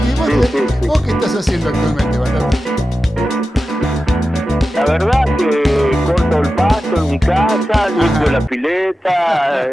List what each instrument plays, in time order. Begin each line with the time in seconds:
Already playing: picked electric bass B1
0.03 muted clean electric guitar stroke, closed hi-hat
0.16 clean electric guitar A3 D4 F#4 C#5, closed hi-hat
0.30 picked electric bass A1, clean electric guitar A3 D4 F#4 B4, closed hi-hat
0.43 muted clean electric guitar stroke, kick, snare
0.57 clean electric guitar A3 D4 F#4 B4, closed hi-hat
0.68 picked electric bass B1, muted clean electric guitar stroke, closed hi-hat
0.82 muted clean electric guitar stroke, closed hi-hat
0.95 picked electric bass F#1, muted clean electric guitar stroke, kick, closed hi-hat
1.09 clean electric guitar A3 D4 F#4 B4, closed hi-hat
1.21 clean electric guitar A3 D4 F#4 B4, closed hi-hat
1.34 muted clean electric guitar stroke, closed hi-hat
1.47 picked electric bass A1, muted clean electric guitar stroke, kick, snare
1.61 clean electric guitar A3 D4 F#4 B4, closed hi-hat
1.73 picked electric bass A1, clean electric guitar A3 D4 F#4 B4, open hi-hat
1.87 muted clean electric guitar stroke, closed hi-hat
1.99 picked electric bass B1, clean electric guitar A3 D4 F#4 B4, kick, closed hi-hat
2.13 muted clean electric guitar stroke, closed hi-hat
2.25 clean electric guitar A3 D4 F#4 C#5, closed hi-hat
2.40 picked electric bass C#2, clean electric guitar A3 D4 F#4 B4, closed hi-hat
2.51 muted clean electric guitar stroke, kick, snare
2.65 clean electric guitar A3 D4 F#4 B4, closed hi-hat
2.77 picked electric bass B1, muted clean electric guitar stroke, closed hi-hat
2.92 muted clean electric guitar stroke, closed hi-hat
3.03 picked electric bass A1, muted clean electric guitar stroke, kick, closed hi-hat
3.16 clean electric guitar A3 D4 F#4 B4, closed hi-hat
3.29 clean electric guitar A3 D4 F#4 B4, closed hi-hat
3.41 muted clean electric guitar stroke, closed hi-hat
3.54 muted clean electric guitar stroke, kick, snare
3.68 clean electric guitar A3 D4 F#4 B4, closed hi-hat
3.81 picked electric bass D2, clean electric guitar A3 D4 F#4 B4, open hi-hat
3.95 muted clean electric guitar stroke, closed hi-hat
4.06 picked electric bass E2, clean electric guitar A3 D4 F#4 B4, kick, closed hi-hat
4.20 muted clean electric guitar stroke, closed hi-hat
4.33 clean electric guitar A3 D4 F#4 C#5, closed hi-hat
4.47 picked electric bass D2, clean electric guitar A3 D4 F#4 B4, closed hi-hat
4.60 muted clean electric guitar stroke, kick, snare
4.74 clean electric guitar A3 D4 F#4 B4, closed hi-hat
4.86 picked electric bass E2, muted clean electric guitar stroke, closed hi-hat
4.99 muted clean electric guitar stroke, closed hi-hat
5.13 picked electric bass C#2, muted clean electric guitar stroke, kick, closed hi-hat
5.26 clean electric guitar A3 D4 F#4 B4, closed hi-hat
5.38 clean electric guitar A3 D4 F#4 B4, closed hi-hat
5.52 muted clean electric guitar stroke, closed hi-hat
5.64 picked electric bass D2, muted clean electric guitar stroke, kick, snare
5.78 clean electric guitar A3 D4 F#4 B4, closed hi-hat
5.90 picked electric bass D2, clean electric guitar A3 D4 F#4 B4, open hi-hat
6.06 muted clean electric guitar stroke, closed hi-hat
6.17 picked electric bass E2, clean electric guitar A3 D4 F#4 B4, kick, closed hi-hat
6.31 muted clean electric guitar stroke, closed hi-hat
6.43 clean electric guitar A3 D4 F#4 C#5, closed hi-hat
6.57 picked electric bass F#2, clean electric guitar A3 D4 F#4 B4, closed hi-hat
6.70 kick, snare
6.83 clean electric guitar A3 D4 F#4 B4, closed hi-hat
6.95 picked electric bass E2, muted clean electric guitar stroke, open hi-hat
7.09 muted clean electric guitar stroke, closed hi-hat
7.22 picked electric bass D2, muted clean electric guitar stroke, kick, closed hi-hat
7.36 clean electric guitar A3 D4 F#4 B4, closed hi-hat
7.48 clean electric guitar A3 D4 F#4 B4, snare, closed hi-hat
7.61 muted clean electric guitar stroke, closed hi-hat
7.74 muted clean electric guitar stroke, kick, snare
7.88 clean electric guitar A3 D4 F#4 B4, closed hi-hat
8.00 picked electric bass A1, clean electric guitar A3 D4 F#4 B4, open hi-hat
8.14 muted clean electric guitar stroke, closed hi-hat
8.26 picked electric bass B1, clean electric guitar A3 D4 F#4 B4, kick, closed hi-hat
8.40 muted clean electric guitar stroke, closed hi-hat